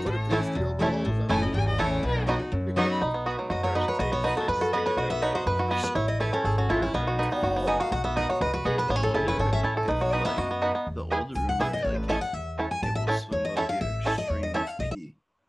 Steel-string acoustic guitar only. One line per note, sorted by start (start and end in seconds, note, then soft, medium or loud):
0.06 0.53 A2 loud
0.30 0.54 E3 loud
0.30 0.55 A3 medium
0.30 0.55 C#4 medium
0.30 0.55 E4 loud
0.55 1.02 E2 medium
0.79 1.03 E3 loud
0.79 1.04 A3 loud
0.79 1.04 C#4 loud
0.79 1.04 E4 loud
1.05 1.52 A2 medium
1.29 1.41 E3 medium
1.29 1.42 A3 loud
1.29 1.42 C#4 medium
1.29 1.40 E4 loud
1.41 1.54 C#4 medium
1.41 1.53 E4 medium
1.54 2.01 E2 medium
1.78 2.02 E3 medium
1.78 2.02 A3 loud
1.78 2.03 C#4 loud
1.78 2.03 E4 loud
2.03 2.50 B2 medium
2.27 2.39 F#3 medium
2.27 2.40 B3 loud
2.27 2.40 D#4 medium
2.27 2.38 F#4 loud
2.39 2.52 D#4 soft
2.39 2.51 F#4 medium
2.52 2.99 F#2 medium
2.76 3.00 F#3 medium
2.76 3.00 B3 loud
2.76 3.00 D#4 loud
2.76 3.01 F#4 loud
3.51 3.63 D#5 medium
3.64 3.75 C#5 medium
3.75 3.87 B4 medium
3.88 3.99 C#5 medium
4.00 4.12 D#5 loud
4.13 4.24 C#5 loud
4.24 4.36 B4 medium
4.37 4.48 A4 medium
4.49 4.61 B4 loud
4.61 4.73 A4 medium
4.73 4.86 B4 medium
4.86 4.98 C#5 medium
4.98 5.10 D#5 medium
5.10 5.22 E5 loud
5.22 5.35 C#5 medium
5.35 5.46 C5 medium
5.47 5.59 B4 medium
5.59 5.71 D#4 soft
5.71 5.83 F#4 medium
5.84 5.95 B4 loud
5.95 6.08 C#5 medium
6.08 6.20 D#5 loud
6.20 6.33 B4 medium
6.33 6.45 A4 medium
6.45 6.57 G#4 medium
6.58 6.69 F#4 medium
6.70 6.82 F4 medium
6.82 6.94 E4 medium
6.94 7.64 D#4 medium
7.67 7.80 G#5 medium
7.80 7.92 F5 loud
7.92 8.04 F#5 loud
8.04 8.16 E5 medium
8.17 8.29 D#5 medium
8.30 8.41 C#5 medium
8.41 8.53 D#5 loud
8.54 8.65 B4 medium
8.66 8.78 G#4 medium
8.79 8.91 B4 loud
8.91 9.03 C#5 loud
9.03 9.14 A4 medium
9.14 9.27 G#4 medium
9.28 9.39 B4 loud
9.39 9.52 C#5 medium
9.53 9.59 E5 loud
9.88 10.00 B4 medium
10.01 10.13 C#5 loud
10.13 10.25 D#5 medium
10.25 10.38 E5 loud
10.38 10.87 D#5 loud
11.35 11.48 G#5 medium
11.49 11.60 F#5 loud
11.60 11.73 E5 loud
11.73 11.85 D#5 loud
11.85 11.97 C#5 medium
11.97 12.09 B4 medium
12.09 12.21 D#5 medium
12.21 12.34 F#5 loud
12.34 12.71 E5 loud
12.71 12.82 G#5 loud
12.83 12.95 A5 loud
12.95 13.03 E5 loud
13.32 13.44 C#5 medium
13.45 13.56 D#5 medium
13.57 13.69 E5 loud
13.69 13.80 F5 loud
13.81 14.16 E5 loud
14.18 14.30 D#5 loud
14.30 14.42 C#5 medium
14.43 14.54 D#5 medium
14.54 14.67 E5 medium
14.67 14.79 F5 loud
14.80 14.91 D#5 medium
14.91 14.95 E5 medium